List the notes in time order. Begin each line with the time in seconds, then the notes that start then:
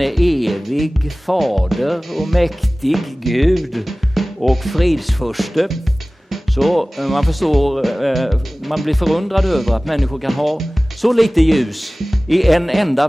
0.04 snare
0.17 kick, closed hi-hat, muted conga
0.47 snare, closed hi-hat, high conga
0.65 closed hi-hat
0.79 closed hi-hat, low conga
0.96 kick
1.10 closed hi-hat
1.40 snare, closed hi-hat, muted conga
1.58 kick
1.71 snare, closed hi-hat, high conga
1.89 snare
2.03 open hi-hat
2.19 high conga
2.33 kick, closed hi-hat, muted conga
2.50 snare
2.63 kick, closed hi-hat, muted conga
2.94 snare, closed hi-hat, high conga
3.26 closed hi-hat, low conga
3.42 kick
3.56 closed hi-hat
3.73 snare
3.87 snare, closed hi-hat, muted conga
4.03 kick
4.17 snare, closed hi-hat, high conga
4.48 kick, snare, open hi-hat
4.65 snare, high conga
4.78 kick, closed hi-hat, muted conga
4.96 snare
5.09 kick, closed hi-hat, muted conga
5.39 snare, closed hi-hat, high conga
5.57 closed hi-hat
5.70 closed hi-hat, low conga
5.87 kick, closed hi-hat
6.00 closed hi-hat
6.31 snare, closed hi-hat, muted conga
6.48 kick
6.61 snare, closed hi-hat, high conga
6.92 open hi-hat
7.09 high conga
7.23 kick, closed hi-hat, muted conga
7.40 snare
7.54 kick, closed hi-hat
7.84 snare, closed hi-hat, high conga
8.15 closed hi-hat, low conga
8.32 kick
8.45 closed hi-hat
8.62 snare
8.76 snare, closed hi-hat, muted conga
8.93 kick
9.06 snare, closed hi-hat, high conga
9.37 kick, snare, open hi-hat
9.55 high conga
9.68 kick, closed hi-hat, muted conga
9.85 snare
9.98 kick, closed hi-hat, muted conga
10.29 snare, closed hi-hat, high conga
10.47 closed hi-hat
10.60 closed hi-hat, low conga
10.77 kick, closed hi-hat
10.90 closed hi-hat
11.21 snare, closed hi-hat, muted conga
11.38 kick
11.51 snare, closed hi-hat, high conga
11.82 open hi-hat
12.00 high conga
12.13 kick, closed hi-hat, muted conga
12.30 snare
12.44 kick, closed hi-hat, muted conga
12.74 snare, closed hi-hat, high conga